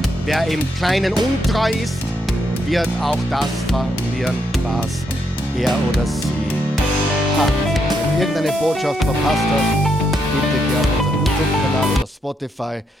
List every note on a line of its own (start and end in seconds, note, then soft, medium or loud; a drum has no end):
0.03 0.52 F1 loud
0.03 0.29 F2 medium
0.03 kick loud
0.03 ride medium
0.32 0.57 F2 medium
0.32 0.58 C3 medium
0.32 ride medium
0.48 snare soft
0.60 0.84 F1 medium
0.60 0.85 F2 medium
0.60 0.85 C3 medium
0.60 ride medium
0.88 1.13 F1 medium
0.88 1.13 F2 medium
0.88 1.14 C3 medium
0.88 ride medium
1.16 1.40 F1 medium
1.16 1.42 F2 medium
1.16 1.42 C3 medium
1.16 snare loud
1.16 ride medium
1.44 1.68 F1 medium
1.44 1.69 F2 medium
1.44 1.70 C3 medium
1.44 kick medium
1.44 ride medium
1.73 1.97 F1 medium
1.73 1.98 F2 medium
1.73 1.98 C3 medium
1.73 ride medium
2.00 2.25 A1 medium
2.00 2.26 F2 medium
2.00 2.26 C3 medium
2.00 ride medium
2.28 2.52 A#1 loud
2.28 2.55 A#2 medium
2.28 2.55 F3 medium
2.28 2.55 A#3 medium
2.28 kick loud
2.28 ride medium
2.56 2.82 F1 medium
2.56 2.82 A#2 medium
2.56 2.82 F3 medium
2.56 ride medium
2.84 3.33 A#1 medium
2.84 3.11 A#2 medium
2.84 3.11 F3 medium
2.84 ride medium
3.13 3.39 A#2 medium
3.13 3.39 F3 medium
3.13 ride medium
3.40 3.65 A#1 loud
3.40 3.67 A#2 medium
3.40 3.67 F3 medium
3.40 snare loud
3.40 ride medium
3.69 3.93 A#1 medium
3.69 3.95 A#2 medium
3.69 3.95 F3 medium
3.69 kick medium
3.69 ride medium
3.96 4.21 A#1 medium
3.96 4.23 A#2 medium
3.96 4.23 F3 medium
3.96 ride medium
4.25 4.50 A#1 medium
4.25 4.51 A#2 medium
4.25 4.51 F3 medium
4.25 ride medium
4.54 5.02 F1 loud
4.54 4.80 F2 medium
4.54 4.81 C3 medium
4.54 4.81 F3 medium
4.54 kick loud
4.54 ride medium
4.82 ride medium
5.08 5.33 F1 medium
5.08 5.36 F2 medium
5.08 5.36 C3 medium
5.08 ride medium
5.37 5.65 C#2 medium
5.37 5.63 F2 medium
5.37 5.64 C3 medium
5.37 ride medium
5.65 5.90 D2 medium
5.65 5.93 D3 medium
5.65 5.93 F#3 medium
5.65 5.93 A3 medium
5.65 snare loud
5.65 ride medium
5.94 6.18 D2 medium
5.94 6.20 D3 medium
5.94 6.20 F#3 medium
5.94 kick medium
5.94 ride medium
6.22 6.47 D2 medium
6.22 6.48 D3 medium
6.22 6.48 F#3 medium
6.22 ride medium
6.50 6.74 D2 medium
6.50 6.76 D3 medium
6.50 6.76 F#3 medium
6.50 ride medium
6.78 7.44 G1 loud
6.78 7.48 G2 loud
6.78 7.48 D3 loud
6.78 7.48 G3 loud
6.78 7.06 B3 medium
6.78 kick loud
6.78 crash loud
6.84 7.10 B4 medium
7.08 7.33 D4 medium
7.08 7.37 D5 medium
7.34 7.62 D4 medium
7.34 open hi-hat medium
7.40 7.66 D5 medium
7.48 7.61 C2 loud
7.48 7.62 C3 medium
7.48 7.62 G3 loud
7.48 kick loud
7.62 7.75 G1 medium
7.62 7.75 G2 medium
7.62 7.76 D3 medium
7.62 8.16 E4 medium
7.67 8.22 E5 medium
7.76 7.89 G1 medium
7.76 7.89 G2 medium
7.76 7.90 D3 medium
7.76 kick loud
7.90 muted overdriven electric guitar stroke medium
7.90 snare loud
7.90 open hi-hat medium
8.03 8.17 G1 medium
8.03 8.18 G2 medium
8.03 8.19 D3 medium
8.21 8.46 D4 medium
8.21 8.46 D5 medium
8.46 8.73 E4 medium
8.46 8.76 E5 loud
8.46 open hi-hat medium
8.75 9.27 F#4 medium
8.75 9.30 F#5 medium
9.01 9.15 G1 medium
9.01 9.13 G2 medium
9.01 9.14 D3 medium
9.01 kick loud
9.01 open hi-hat medium
9.14 9.29 G1 loud
9.14 9.29 G2 medium
9.14 9.29 D3 loud
9.29 9.69 A1 medium
9.29 9.71 A2 medium
9.29 9.71 E3 medium
9.29 9.72 A3 loud
9.29 9.56 G4 medium
9.29 9.57 G5 loud
9.57 9.84 G4 medium
9.57 9.87 G5 medium
9.57 open hi-hat medium
9.71 9.98 G1 medium
9.71 9.95 G2 medium
9.71 9.95 D3 medium
9.85 10.38 A4 medium
9.85 10.38 A5 medium
9.99 10.13 G1 medium
9.99 10.14 G2 medium
9.99 10.12 D3 medium
10.13 10.80 D2 loud
10.13 10.83 D3 medium
10.13 10.83 A3 medium
10.13 10.84 D4 loud
10.13 kick loud
10.13 snare loud
10.13 open hi-hat medium
10.43 10.95 D4 medium
10.43 10.99 D5 medium
10.69 open hi-hat medium
10.84 10.96 G1 loud
10.84 10.98 G2 loud
10.84 10.98 D3 loud
10.84 kick loud
10.97 11.10 G1 medium
10.97 11.12 G2 medium
10.97 11.13 D3 medium
10.97 11.25 B4 medium
10.97 11.25 B5 medium
11.11 11.25 G1 medium
11.11 11.25 G2 medium
11.11 11.26 D3 medium
11.26 11.92 G1 loud
11.26 11.96 G2 loud
11.26 11.96 D3 medium
11.26 11.95 G3 loud
11.26 11.53 G4 medium
11.26 11.55 G5 loud
11.26 kick loud
11.26 open hi-hat medium
11.54 11.80 A4 medium
11.54 11.82 A5 medium
11.82 12.02 B4 medium
11.82 12.02 B5 loud
11.82 open hi-hat medium
11.96 12.02 C2 medium
11.96 12.02 C3 loud
11.96 12.02 G3 loud
11.96 kick loud